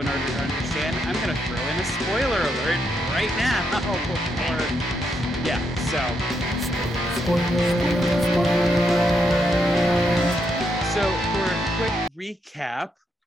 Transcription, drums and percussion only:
0.07 kick medium
0.27 snare loud
0.27 open hi-hat medium
0.39 kick medium
0.50 kick medium
0.60 kick medium
0.71 kick medium
0.71 open hi-hat medium
0.82 kick medium
0.93 kick medium
1.04 kick medium
1.14 snare loud
1.14 open hi-hat medium
1.25 kick medium
1.36 kick medium
1.46 kick medium
1.57 kick medium
1.57 open hi-hat medium
1.79 kick loud
1.90 kick medium
2.00 snare loud
2.00 open hi-hat medium
2.22 kick loud
2.43 snare medium
2.54 snare medium
2.64 high tom medium
2.75 high tom medium
2.86 mid tom medium
2.97 mid tom medium
3.08 floor tom medium
3.18 floor tom medium
3.29 kick loud
3.29 open hi-hat medium
3.29 crash medium
3.40 kick medium
3.51 kick medium
3.72 snare loud
3.72 open hi-hat medium
3.83 kick medium
3.94 kick medium
4.05 kick medium
4.15 kick loud
4.15 open hi-hat medium
4.26 kick medium
4.37 kick medium
4.48 kick medium
4.59 snare loud
4.59 open hi-hat medium
4.69 kick medium
4.80 kick medium
4.91 kick medium
5.02 kick medium
5.02 open hi-hat medium
5.13 kick medium
5.23 kick medium
5.34 kick medium
5.45 snare loud
5.45 open hi-hat medium
5.55 kick medium
5.77 kick medium
5.87 kick medium
5.87 open hi-hat medium
5.98 kick medium
6.09 kick medium
6.20 kick medium
6.30 snare loud
6.30 open hi-hat medium
6.41 kick loud
6.52 kick medium
6.62 kick medium
6.73 kick medium
6.73 open hi-hat medium
6.84 kick medium
6.94 kick medium
7.16 snare loud
7.16 open hi-hat medium
7.26 kick medium
7.37 kick medium
7.48 kick medium
7.58 kick medium
7.58 open hi-hat medium
7.69 kick medium
7.80 kick medium
7.91 kick medium
8.02 snare loud
8.02 open hi-hat medium
8.12 kick medium
8.23 kick medium
8.34 kick medium
8.45 kick loud
8.45 open hi-hat medium
8.66 kick loud
8.77 kick medium
8.88 snare loud
8.88 open hi-hat medium
9.09 kick loud
9.31 kick loud
9.31 open hi-hat medium
9.52 kick loud
9.75 snare medium
9.85 high tom medium
9.96 mid tom medium
10.06 floor tom medium
10.17 kick loud
10.17 crash loud
10.17 china medium
10.38 kick medium
10.49 kick medium
10.60 snare loud
10.60 china medium
10.81 kick medium
11.03 kick loud
11.03 china medium
11.24 kick medium
11.35 kick medium
11.46 snare loud
11.46 china medium
11.67 kick medium
11.88 kick loud
11.88 china medium

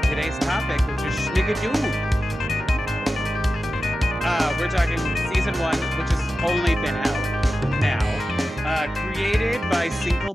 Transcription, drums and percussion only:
0.03 kick loud
0.03 closed hi-hat medium
0.22 closed hi-hat medium
0.41 snare loud
0.41 closed hi-hat medium
0.60 closed hi-hat medium
0.79 kick loud
0.79 closed hi-hat medium
0.98 closed hi-hat medium
1.17 closed hi-hat medium
1.35 kick loud
1.35 closed hi-hat medium
1.55 snare soft
1.55 closed hi-hat medium
1.74 snare loud
1.74 closed hi-hat medium
1.93 closed hi-hat medium
2.12 kick loud
2.12 closed hi-hat medium
2.30 closed hi-hat medium
2.50 closed hi-hat medium
2.69 kick loud
2.69 closed hi-hat medium
2.88 closed hi-hat medium
3.06 snare loud
3.06 closed hi-hat medium
3.25 closed hi-hat medium
3.44 kick loud
3.44 closed hi-hat medium
3.63 closed hi-hat medium
3.83 closed hi-hat medium
4.01 kick loud
4.01 closed hi-hat medium
4.21 closed hi-hat medium
4.40 snare loud
4.40 closed hi-hat medium
4.58 closed hi-hat medium
4.78 kick loud
4.78 snare soft
4.78 closed hi-hat loud
4.97 snare soft
4.97 closed hi-hat medium
5.17 closed hi-hat medium
5.35 kick loud
5.35 closed hi-hat medium
5.54 snare soft
5.54 closed hi-hat medium
5.73 snare loud
5.73 closed hi-hat medium
5.91 closed hi-hat medium
6.10 kick loud
6.10 closed hi-hat medium
6.29 closed hi-hat medium
6.47 closed hi-hat medium
6.67 kick loud
6.67 closed hi-hat loud
6.86 closed hi-hat medium
7.05 snare loud
7.05 closed hi-hat medium
7.24 closed hi-hat medium
7.43 kick loud
7.43 snare medium
7.62 mid tom medium
7.82 floor tom loud
8.00 kick medium
8.00 crash medium
8.20 closed hi-hat soft
8.39 snare medium
8.39 closed hi-hat medium
8.57 closed hi-hat soft
8.76 closed hi-hat medium
8.95 closed hi-hat medium
9.15 closed hi-hat medium
9.33 kick loud
9.33 closed hi-hat medium
9.53 closed hi-hat medium
9.72 snare loud
9.72 closed hi-hat medium
9.91 snare soft
9.91 closed hi-hat medium
10.10 kick medium
10.10 closed hi-hat medium

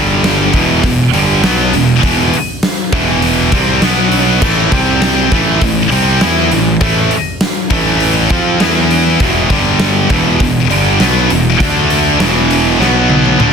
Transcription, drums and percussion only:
0.24 snare loud
0.24 open hi-hat medium
0.53 kick loud
0.53 open hi-hat medium
0.84 kick medium
0.84 open hi-hat medium
1.13 open hi-hat medium
1.44 snare loud
1.44 open hi-hat medium
1.73 open hi-hat medium
2.03 kick loud
2.03 open hi-hat medium
2.34 open hi-hat medium
2.63 snare loud
2.63 open hi-hat medium
2.92 kick loud
2.92 open hi-hat medium
3.22 open hi-hat medium
3.52 kick loud
3.52 open hi-hat medium
3.82 snare loud
3.82 open hi-hat medium
4.12 open hi-hat medium
4.42 kick loud
4.42 crash loud
4.72 kick loud
4.72 open hi-hat medium
5.02 snare loud
5.02 open hi-hat medium
5.32 kick loud
5.32 open hi-hat medium
5.61 kick loud
5.61 open hi-hat medium
5.92 open hi-hat medium
6.21 snare loud
6.21 open hi-hat medium
6.51 open hi-hat medium
6.81 kick loud
6.81 open hi-hat medium
7.11 open hi-hat medium
7.41 snare loud
7.41 open hi-hat medium
7.70 kick loud
7.70 open hi-hat medium
8.00 open hi-hat medium
8.30 kick loud
8.30 open hi-hat medium
8.60 snare loud
8.60 open hi-hat medium
8.91 open hi-hat medium
9.20 kick loud
9.20 open hi-hat medium
9.50 kick medium
9.50 open hi-hat medium
9.79 snare loud
9.79 open hi-hat medium
10.10 kick loud
10.10 open hi-hat medium
10.40 kick loud
10.40 open hi-hat medium
10.71 open hi-hat medium
11.00 snare loud
11.00 open hi-hat medium
11.30 open hi-hat medium
11.60 kick loud
11.60 open hi-hat medium
11.90 open hi-hat medium
12.20 snare loud
12.20 open hi-hat medium
12.51 open hi-hat medium
12.81 snare medium
13.10 high tom medium
13.26 high tom medium
13.40 mid tom medium

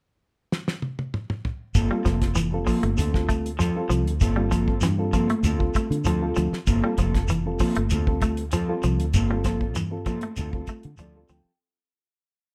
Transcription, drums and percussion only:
0.52 snare medium
0.68 snare medium
0.82 high tom medium
0.99 high tom medium
1.14 mid tom medium
1.30 mid tom medium
1.45 floor tom medium
1.75 kick medium
1.75 closed hi-hat medium
1.75 shekere medium
2.05 kick medium
2.05 snare soft
2.05 closed hi-hat soft
2.05 shekere soft
2.22 kick medium
2.22 snare soft
2.22 closed hi-hat medium
2.35 closed hi-hat medium
2.35 shekere medium
2.67 kick medium
2.67 open hi-hat medium
2.67 shekere soft
2.83 closed hi-hat medium
2.97 closed hi-hat medium
2.97 shekere medium
3.14 kick medium
3.14 snare soft
3.29 kick medium
3.29 closed hi-hat soft
3.29 shekere soft
3.46 closed hi-hat soft
3.60 closed hi-hat medium
3.60 shekere medium
3.90 closed hi-hat medium
3.90 shekere soft
4.08 closed hi-hat medium
4.20 kick medium
4.20 closed hi-hat medium
4.20 shekere medium
4.51 kick medium
4.51 closed hi-hat medium
4.51 shekere soft
4.68 kick medium
4.81 snare soft
4.81 closed hi-hat medium
4.81 shekere medium
5.13 kick medium
5.13 closed hi-hat soft
5.13 shekere soft
5.30 closed hi-hat soft
5.44 closed hi-hat medium
5.44 shekere medium
5.60 kick medium
5.74 kick medium
5.74 closed hi-hat soft
5.74 shekere soft
5.92 closed hi-hat soft
6.04 closed hi-hat medium
6.04 shekere medium
6.36 closed hi-hat soft
6.36 shekere soft
6.53 snare soft
6.67 kick medium
6.67 closed hi-hat medium
6.67 shekere medium
6.98 kick medium
6.98 closed hi-hat medium
6.98 shekere soft
7.14 kick medium
7.14 snare soft
7.14 closed hi-hat soft
7.28 closed hi-hat medium
7.28 shekere medium
7.59 kick medium
7.59 open hi-hat medium
7.59 shekere soft
7.75 closed hi-hat medium
7.90 closed hi-hat medium
7.90 shekere medium
8.07 kick medium
8.21 kick medium
8.21 closed hi-hat soft
8.21 shekere soft
8.37 closed hi-hat medium
8.52 closed hi-hat medium
8.52 shekere medium
8.83 closed hi-hat medium
8.83 shekere soft
9.00 closed hi-hat soft
9.14 kick medium
9.14 closed hi-hat medium
9.14 shekere medium
9.44 kick medium
9.44 snare soft
9.44 closed hi-hat medium
9.44 shekere soft
9.61 kick medium
9.75 closed hi-hat medium
9.75 shekere medium
10.06 kick medium
10.06 closed hi-hat soft
10.06 shekere soft
10.21 closed hi-hat soft
10.36 closed hi-hat medium
10.36 shekere medium
10.53 kick medium
10.67 kick medium
10.67 closed hi-hat soft
10.67 shekere soft
10.83 closed hi-hat soft
10.97 closed hi-hat medium
10.97 shekere medium
11.29 closed hi-hat soft
11.29 shekere soft

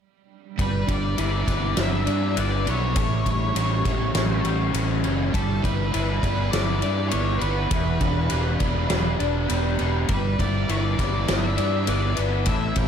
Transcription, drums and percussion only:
0.59 kick loud
0.59 ride medium
0.88 kick medium
0.88 ride medium
1.18 ride medium
1.48 kick medium
1.48 snare soft
1.48 ride medium
1.77 snare loud
1.77 ride loud
2.07 ride medium
2.37 ride loud
2.67 ride medium
2.96 kick loud
2.96 ride medium
3.26 kick medium
3.26 ride medium
3.56 ride loud
3.85 kick loud
3.85 snare soft
3.85 ride medium
4.15 snare loud
4.15 ride medium
4.45 ride medium
4.74 ride loud
5.04 ride medium
5.34 kick loud
5.34 ride loud
5.64 kick medium
5.64 ride medium
5.94 ride medium
6.23 kick medium
6.23 ride medium
6.53 snare loud
6.53 ride loud
6.82 ride medium
7.11 ride loud
7.41 ride medium
7.71 kick loud
7.71 ride loud
8.01 kick medium
8.01 ride medium
8.30 ride medium
8.60 kick medium
8.60 ride medium
8.90 snare loud
8.90 ride medium
9.20 ride medium
9.50 ride medium
9.79 ride medium
10.09 kick loud
10.09 ride medium
10.39 kick medium
10.39 ride medium
10.69 ride medium
10.99 kick medium
10.99 snare soft
10.99 ride medium
11.28 snare loud
11.28 ride medium
11.58 ride medium
11.87 ride medium
12.17 ride medium
12.46 kick loud
12.46 ride loud
12.76 kick medium
12.76 ride medium

